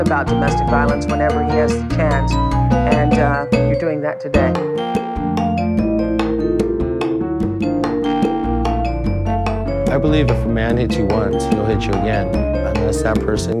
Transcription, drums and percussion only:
0.06 cowbell medium
0.06 high conga loud
0.28 cowbell medium
0.47 cowbell loud
0.47 high conga soft
0.47 low conga medium
0.47 claves medium
0.67 high conga soft
0.67 low conga medium
0.87 cowbell medium
0.87 high conga medium
1.08 cowbell medium
1.08 high conga medium
1.08 claves medium
1.29 cowbell loud
1.29 high conga soft
1.48 high conga soft
1.69 cowbell medium
1.69 high conga medium
1.69 claves medium
1.90 cowbell medium
1.90 high conga soft
2.11 cowbell loud
2.11 high conga soft
2.31 high conga soft
2.31 claves medium
2.51 cowbell medium
2.51 high conga soft
2.72 high conga loud
2.92 cowbell loud
2.92 high conga loud
2.92 claves loud
3.12 cowbell loud
3.12 high conga loud
3.12 claves medium
3.52 cowbell loud
3.52 high conga loud
3.52 claves loud
4.34 cowbell loud
4.34 high conga loud
4.34 claves loud
4.55 high bongo medium
4.55 high conga soft
4.75 high bongo soft
4.75 high conga soft
4.95 high bongo medium
4.95 high conga loud
4.95 claves medium
5.16 high bongo soft
5.16 high conga soft
5.37 high bongo medium
5.37 high conga soft
5.57 high conga soft
5.57 claves medium
5.77 high bongo soft
5.77 low bongo medium
5.77 high conga medium
5.99 high bongo soft
5.99 high conga soft
6.19 high bongo medium
6.19 high conga soft
6.19 claves medium
6.39 high bongo soft
6.39 high conga soft
6.60 high bongo medium
6.60 high conga medium
6.81 high bongo soft
6.81 high conga soft
7.01 high bongo medium
7.01 high conga soft
7.01 claves medium
7.21 high conga soft
7.40 high bongo soft
7.40 low bongo medium
7.40 high conga medium
7.60 high bongo soft
7.60 high conga medium
7.60 claves medium
7.81 high bongo medium
7.81 high conga soft
8.02 high bongo soft
8.02 high conga soft
8.22 high bongo medium
8.22 high conga medium
8.22 claves medium
8.44 high bongo soft
8.44 high conga soft
8.63 high bongo medium
8.63 high conga soft
8.85 high conga soft
8.85 claves medium
9.06 high bongo soft
9.06 low bongo medium
9.06 high conga medium
9.26 high bongo soft
9.26 high conga soft
9.46 high bongo medium
9.46 high conga soft
9.46 claves medium
9.67 high bongo soft
9.67 high conga soft
9.87 high bongo medium
9.87 high conga medium
10.08 high bongo soft
10.08 high conga soft
10.28 high bongo medium
10.28 high conga soft
10.28 claves medium
10.48 high conga soft
10.69 high bongo soft
10.69 low bongo medium
10.69 high conga medium
10.90 high bongo soft
10.90 high conga medium
10.90 claves medium
11.10 high bongo medium
11.10 high conga soft
11.31 high bongo soft
11.31 high conga soft
11.51 high bongo medium
11.51 high conga loud
11.51 claves medium
11.72 high bongo soft
11.72 high conga soft
11.92 high bongo medium
11.92 high conga soft
12.12 high conga soft
12.12 claves medium
12.33 high bongo soft
12.33 low bongo medium
12.33 high conga medium
12.54 high bongo soft
12.54 high conga soft
12.75 high bongo medium
12.75 high conga soft
12.75 claves medium
12.95 high bongo soft
12.95 high conga soft
13.15 high bongo medium
13.15 high conga loud
13.36 high bongo soft
13.36 high conga soft

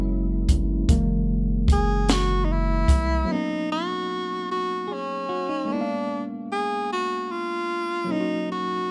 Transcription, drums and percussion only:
0.49 kick medium
0.49 closed hi-hat medium
0.89 kick loud
0.89 closed hi-hat medium
1.68 kick medium
1.68 closed hi-hat medium
2.09 snare loud
2.09 closed hi-hat medium
2.88 kick medium
2.88 closed hi-hat medium

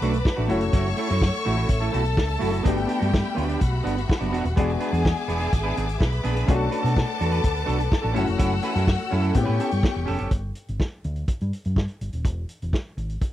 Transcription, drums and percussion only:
0.02 closed hi-hat medium
0.13 closed hi-hat medium
0.25 kick loud
0.25 snare loud
0.49 closed hi-hat medium
0.61 closed hi-hat medium
0.73 kick loud
0.73 closed hi-hat loud
0.86 closed hi-hat soft
0.97 closed hi-hat medium
1.10 snare soft
1.10 closed hi-hat soft
1.21 kick loud
1.21 snare medium
1.33 closed hi-hat soft
1.46 open hi-hat medium
1.57 closed hi-hat soft
1.69 kick medium
1.69 closed hi-hat medium
1.81 closed hi-hat soft
1.94 closed hi-hat medium
2.05 closed hi-hat soft
2.17 kick loud
2.17 snare loud
2.28 closed hi-hat soft
2.41 open hi-hat medium
2.53 closed hi-hat soft
2.66 kick loud
2.66 closed hi-hat medium
2.78 closed hi-hat soft
2.89 closed hi-hat medium
3.02 closed hi-hat soft
3.14 kick loud
3.14 snare loud
3.38 closed hi-hat medium
3.49 closed hi-hat soft
3.61 kick medium
3.61 closed hi-hat medium
3.87 closed hi-hat medium
3.98 closed hi-hat medium
4.09 kick loud
4.09 snare loud
4.22 closed hi-hat soft
4.34 closed hi-hat medium
4.45 closed hi-hat medium
4.57 kick loud
4.57 closed hi-hat medium
4.70 closed hi-hat soft
4.81 closed hi-hat medium
4.94 closed hi-hat soft
5.05 kick loud
5.05 snare loud
5.17 closed hi-hat soft
5.29 closed hi-hat medium
5.41 closed hi-hat soft
5.53 kick loud
5.53 closed hi-hat medium
5.77 closed hi-hat medium
5.89 closed hi-hat soft
6.01 kick loud
6.01 snare loud
6.12 closed hi-hat soft
6.24 closed hi-hat medium
6.36 closed hi-hat medium
6.48 kick loud
6.48 closed hi-hat medium
6.72 closed hi-hat medium
6.85 snare soft
6.85 closed hi-hat medium
6.97 kick loud
6.97 snare loud
7.21 closed hi-hat medium
7.32 closed hi-hat soft
7.44 kick loud
7.44 closed hi-hat medium
7.56 closed hi-hat soft
7.69 closed hi-hat medium
7.80 closed hi-hat medium
7.92 kick loud
7.92 snare loud
8.16 closed hi-hat medium
8.27 closed hi-hat medium
8.39 kick loud
8.39 closed hi-hat loud
8.63 closed hi-hat medium
8.76 snare soft
8.76 closed hi-hat soft
8.88 kick loud
8.88 snare loud
8.99 closed hi-hat soft
9.11 open hi-hat medium
9.23 closed hi-hat soft
9.34 kick loud
9.34 closed hi-hat medium
9.60 closed hi-hat medium
9.71 closed hi-hat medium
9.83 kick loud
9.83 snare loud
10.07 open hi-hat medium
10.19 closed hi-hat medium
10.31 kick loud
10.31 closed hi-hat medium
10.55 closed hi-hat medium
10.68 closed hi-hat soft
10.80 kick loud
10.80 snare medium
11.04 closed hi-hat soft
11.16 closed hi-hat soft
11.28 kick medium
11.28 closed hi-hat medium
11.41 closed hi-hat soft
11.53 closed hi-hat medium
11.65 closed hi-hat soft
11.76 kick medium
11.76 snare medium
11.88 closed hi-hat soft
12.01 closed hi-hat medium
12.13 closed hi-hat medium
12.25 kick loud
12.25 closed hi-hat medium
12.49 closed hi-hat medium
12.62 closed hi-hat soft
12.73 kick medium
12.73 snare medium
12.98 closed hi-hat soft
13.10 closed hi-hat soft
13.21 kick medium
13.21 closed hi-hat medium

